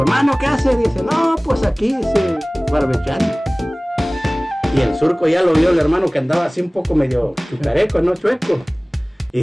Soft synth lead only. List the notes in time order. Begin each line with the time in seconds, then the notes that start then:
0.08 A5
1.91 G5
2.04 E5
2.36 G5
2.43 F5
2.62 E5
2.68 F5
3.07 E5
3.47 G5
3.73 F5
4.12 A5
4.51 G5
4.77 F5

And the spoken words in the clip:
hermano, ¿qué hace? Dice, no, pues aquí, dice, barbechando. Y el surco ya lo vio el hermano que andaba así un poco medio chucareco, ¿no? Chueco. Y